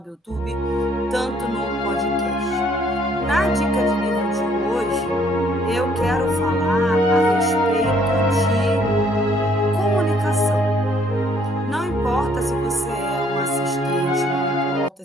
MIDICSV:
0, 0, Header, 1, 6, 480
1, 0, Start_track
1, 0, Key_signature, -5, "major"
1, 0, Tempo, 975610
1, 160, Time_signature, 3, 2, 24, 8
1, 1599, Tempo, 920245
1, 3999, Tempo, 978793
1, 4479, Tempo, 1013514
1, 6399, Tempo, 947867
1, 7412, End_track
2, 0, Start_track
2, 0, Title_t, "Violin section"
2, 0, Program_c, 0, 48
2, 638, Note_on_c, 0, 77, 52
2, 1097, Note_off_c, 0, 77, 0
2, 1109, Note_on_c, 0, 80, 56
2, 1234, Note_off_c, 0, 80, 0
2, 1236, Note_on_c, 0, 78, 49
2, 1353, Note_on_c, 0, 77, 55
2, 1358, Note_off_c, 0, 78, 0
2, 1592, Note_on_c, 0, 75, 57
2, 1594, Note_off_c, 0, 77, 0
2, 1715, Note_on_c, 0, 77, 50
2, 1716, Note_off_c, 0, 75, 0
2, 1841, Note_off_c, 0, 77, 0
2, 1843, Note_on_c, 0, 75, 52
2, 2081, Note_off_c, 0, 75, 0
2, 2087, Note_on_c, 0, 73, 50
2, 3030, Note_off_c, 0, 73, 0
2, 3509, Note_on_c, 0, 78, 60
2, 3736, Note_off_c, 0, 78, 0
2, 3758, Note_on_c, 0, 77, 51
2, 3997, Note_on_c, 0, 76, 64
2, 4000, Note_off_c, 0, 77, 0
2, 4470, Note_off_c, 0, 76, 0
2, 4476, Note_on_c, 0, 76, 58
2, 4946, Note_off_c, 0, 76, 0
2, 4954, Note_on_c, 0, 75, 39
2, 5440, Note_off_c, 0, 75, 0
2, 6400, Note_on_c, 0, 77, 55
2, 6860, Note_off_c, 0, 77, 0
2, 6880, Note_on_c, 0, 80, 53
2, 6998, Note_off_c, 0, 80, 0
2, 7007, Note_on_c, 0, 78, 48
2, 7121, Note_off_c, 0, 78, 0
2, 7123, Note_on_c, 0, 77, 57
2, 7356, Note_on_c, 0, 75, 59
2, 7361, Note_off_c, 0, 77, 0
2, 7412, Note_off_c, 0, 75, 0
2, 7412, End_track
3, 0, Start_track
3, 0, Title_t, "Violin section"
3, 0, Program_c, 1, 48
3, 154, Note_on_c, 1, 70, 41
3, 620, Note_off_c, 1, 70, 0
3, 644, Note_on_c, 1, 68, 32
3, 1120, Note_off_c, 1, 68, 0
3, 1125, Note_on_c, 1, 65, 36
3, 1599, Note_on_c, 1, 70, 45
3, 1601, Note_off_c, 1, 65, 0
3, 2087, Note_off_c, 1, 70, 0
3, 2088, Note_on_c, 1, 68, 37
3, 2556, Note_on_c, 1, 70, 43
3, 2558, Note_off_c, 1, 68, 0
3, 2789, Note_on_c, 1, 68, 46
3, 2791, Note_off_c, 1, 70, 0
3, 3020, Note_on_c, 1, 70, 57
3, 3024, Note_off_c, 1, 68, 0
3, 3994, Note_off_c, 1, 70, 0
3, 3994, Note_on_c, 1, 72, 46
3, 4227, Note_on_c, 1, 70, 39
3, 4232, Note_off_c, 1, 72, 0
3, 4475, Note_on_c, 1, 68, 44
3, 4476, Note_off_c, 1, 70, 0
3, 4907, Note_off_c, 1, 68, 0
3, 4956, Note_on_c, 1, 68, 42
3, 5422, Note_off_c, 1, 68, 0
3, 5439, Note_on_c, 1, 72, 38
3, 5562, Note_off_c, 1, 72, 0
3, 5565, Note_on_c, 1, 70, 36
3, 5683, Note_on_c, 1, 68, 35
3, 5685, Note_off_c, 1, 70, 0
3, 5928, Note_off_c, 1, 68, 0
3, 5929, Note_on_c, 1, 70, 46
3, 6151, Note_off_c, 1, 70, 0
3, 6163, Note_on_c, 1, 68, 35
3, 6393, Note_off_c, 1, 68, 0
3, 6398, Note_on_c, 1, 68, 44
3, 7339, Note_off_c, 1, 68, 0
3, 7354, Note_on_c, 1, 70, 48
3, 7412, Note_off_c, 1, 70, 0
3, 7412, End_track
4, 0, Start_track
4, 0, Title_t, "Viola section"
4, 0, Program_c, 2, 48
4, 157, Note_on_c, 2, 65, 29
4, 160, Note_on_c, 2, 61, 26
4, 622, Note_off_c, 2, 65, 0
4, 623, Note_off_c, 2, 61, 0
4, 639, Note_on_c, 2, 65, 35
4, 641, Note_on_c, 2, 61, 34
4, 1106, Note_off_c, 2, 65, 0
4, 1107, Note_off_c, 2, 61, 0
4, 1111, Note_on_c, 2, 65, 33
4, 1113, Note_on_c, 2, 61, 33
4, 1584, Note_off_c, 2, 65, 0
4, 1585, Note_off_c, 2, 61, 0
4, 1594, Note_on_c, 2, 61, 30
4, 1595, Note_on_c, 2, 65, 32
4, 2074, Note_off_c, 2, 61, 0
4, 2075, Note_off_c, 2, 65, 0
4, 2084, Note_on_c, 2, 61, 41
4, 2084, Note_on_c, 2, 65, 41
4, 3010, Note_off_c, 2, 61, 0
4, 3010, Note_off_c, 2, 65, 0
4, 3030, Note_on_c, 2, 63, 42
4, 3030, Note_on_c, 2, 70, 41
4, 3505, Note_off_c, 2, 63, 0
4, 3507, Note_off_c, 2, 70, 0
4, 3514, Note_on_c, 2, 63, 45
4, 3514, Note_on_c, 2, 70, 51
4, 3989, Note_off_c, 2, 63, 0
4, 3989, Note_off_c, 2, 70, 0
4, 3995, Note_on_c, 2, 61, 42
4, 3995, Note_on_c, 2, 70, 45
4, 4467, Note_off_c, 2, 61, 0
4, 4467, Note_off_c, 2, 70, 0
4, 4475, Note_on_c, 2, 68, 35
4, 4479, Note_on_c, 2, 60, 34
4, 4947, Note_off_c, 2, 60, 0
4, 4955, Note_off_c, 2, 68, 0
4, 4960, Note_on_c, 2, 68, 34
4, 4961, Note_on_c, 2, 60, 41
4, 5812, Note_off_c, 2, 68, 0
4, 5813, Note_off_c, 2, 60, 0
4, 5933, Note_on_c, 2, 68, 32
4, 5936, Note_on_c, 2, 65, 32
4, 6153, Note_off_c, 2, 68, 0
4, 6154, Note_off_c, 2, 65, 0
4, 6168, Note_on_c, 2, 61, 31
4, 6168, Note_on_c, 2, 65, 32
4, 6400, Note_off_c, 2, 61, 0
4, 6400, Note_off_c, 2, 65, 0
4, 6405, Note_on_c, 2, 68, 33
4, 6406, Note_on_c, 2, 65, 36
4, 6642, Note_off_c, 2, 65, 0
4, 6644, Note_off_c, 2, 68, 0
4, 6648, Note_on_c, 2, 61, 30
4, 6648, Note_on_c, 2, 65, 32
4, 6874, Note_off_c, 2, 65, 0
4, 6880, Note_on_c, 2, 65, 34
4, 6882, Note_on_c, 2, 68, 34
4, 6883, Note_off_c, 2, 61, 0
4, 7104, Note_off_c, 2, 65, 0
4, 7104, Note_off_c, 2, 68, 0
4, 7122, Note_on_c, 2, 61, 30
4, 7122, Note_on_c, 2, 65, 33
4, 7352, Note_off_c, 2, 65, 0
4, 7358, Note_on_c, 2, 65, 37
4, 7360, Note_off_c, 2, 61, 0
4, 7360, Note_on_c, 2, 68, 34
4, 7412, Note_off_c, 2, 65, 0
4, 7412, Note_off_c, 2, 68, 0
4, 7412, End_track
5, 0, Start_track
5, 0, Title_t, "Cello section"
5, 0, Program_c, 3, 48
5, 155, Note_on_c, 3, 37, 34
5, 1576, Note_off_c, 3, 37, 0
5, 1595, Note_on_c, 3, 37, 39
5, 2537, Note_off_c, 3, 37, 0
5, 2552, Note_on_c, 3, 41, 48
5, 3018, Note_off_c, 3, 41, 0
5, 3025, Note_on_c, 3, 42, 50
5, 3997, Note_off_c, 3, 42, 0
5, 3999, Note_on_c, 3, 43, 51
5, 4478, Note_on_c, 3, 44, 38
5, 4479, Note_off_c, 3, 43, 0
5, 5809, Note_off_c, 3, 44, 0
5, 5923, Note_on_c, 3, 49, 42
5, 7412, Note_off_c, 3, 49, 0
5, 7412, End_track
6, 0, Start_track
6, 0, Title_t, "Double bass section"
6, 0, Program_c, 4, 48
6, 159, Note_on_c, 4, 37, 31
6, 623, Note_off_c, 4, 37, 0
6, 1601, Note_on_c, 4, 37, 35
6, 2067, Note_off_c, 4, 37, 0
6, 3029, Note_on_c, 4, 30, 43
6, 3494, Note_off_c, 4, 30, 0
6, 3997, Note_on_c, 4, 31, 42
6, 4458, Note_off_c, 4, 31, 0
6, 4476, Note_on_c, 4, 32, 33
6, 4937, Note_off_c, 4, 32, 0
6, 5930, Note_on_c, 4, 37, 37
6, 6381, Note_off_c, 4, 37, 0
6, 7412, End_track
0, 0, End_of_file